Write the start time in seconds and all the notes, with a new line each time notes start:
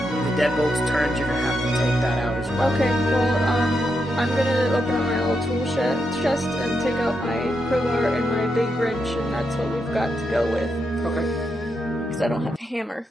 Already playing: A#2 F#3 F#4 C#5 F#5 C#6
0.08 B2 D#3 F#3 D#4 B4 B5 F#6
0.12 B1 D#4 B4
0.26 F#3 F#4
0.46 D#3 D#4 F#4
0.66 F#3 F#4 D#5
0.88 D#3 D#4 F#4
1.08 F#3 F#4
1.27 D#3 D#4 C#5 C#6 D#6
1.47 F#3 F#4 F#5
1.67 D#3 D#4 F#4 D#5 D#6
1.71 F#3 B4 F#6
1.87 F#3 F#4
2.07 D#3 D#4 F#4
2.26 F#3 F#4
2.46 G1 G2 G3 A#3 D#4 A#4 D#5 A#5 G6
2.66 D#3 A#3 G4
2.86 G3 D#4
3.05 D#3 G4 D#5
3.25 G3 D#4 A#4 B4 B5
3.46 D#3 G4
3.66 G3 D#4 D#6
3.86 D#3 G4 D#5
4.04 G3 A#3 D#4 A#4 A#5 G6
4.08 A#4 D#5
4.24 D#3 G4
4.28 D#5
4.43 G3 D#4
4.48 D#4
4.62 D#3 G4
4.67 A#3
4.83 F#1 F#2 F#3 A#3 D#4 F#5 F#6
4.88 F#4 D#5
5.03 D#3 A#3 F#4
5.24 F#3 D#4
5.44 D#3 F#4 D#5
5.62 F#3 A#3 D#4 A#4 D#5 A#5 F#6
5.83 D#3 F#4 D#5
6.03 F#3 D#4 D#6
6.23 D#3 F#4 D#5
6.42 F#3 A#3 D#4 A#4 D#5 D#6 F#6
6.65 D#3 F#4
6.81 F#3 D#4 A#4 C#5 A#5
7.03 D#3 A#3 F#4
7.21 E1 E2 G#3 B3 E4 G#4 B4 G#5 E6
7.44 E3 G#3
7.64 G#3 B3 E4
7.85 E3 G#3 B4
8.05 G#3 B3 G#4
8.27 E3 G#3 E5
8.48 G#3 B3 F#4 F#5 B5
8.71 E3 G#3 E5
8.89 C#2 C#3 E3 A#3 E4 A#4 E5 E6
8.94 C#5
9.15 E3 A#3 C#4
9.37 E3 A#3 E4
9.62 E3 C#4 A#4
9.85 D#2 D#3 A#3 E4 G#4 A#4 D#5 E5 G#6
10.10 G#3 A#3
10.34 A#3 G#4
10.57 G#3 A#4
10.79 A#3 D#4 G#4 A#4 D#5 G#6
10.84 D#5
11.04 G#3 G#5
11.28 A#3 A#5
11.51 G#3 G#5
11.73 D#3 A#3 G4 A#4 D#5 G6
11.83 D#3
11.91 D#3
11.98 D#3 G3 A#3 D#4
12.09 D#3
12.18 D#3
12.23 A#3 G4
12.28 D#3
12.37 D#3
12.45 D#3 G3 D#4
12.49 D#3 A#4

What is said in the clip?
if the deadbolt turns, you're gonna have to take that out as well. Okay, well, um, I'm gonna open up my little tool sh- chest and take out my crowbar and my big wrench, and that's what we've got to go with. Okay. Because I don't have a hammer.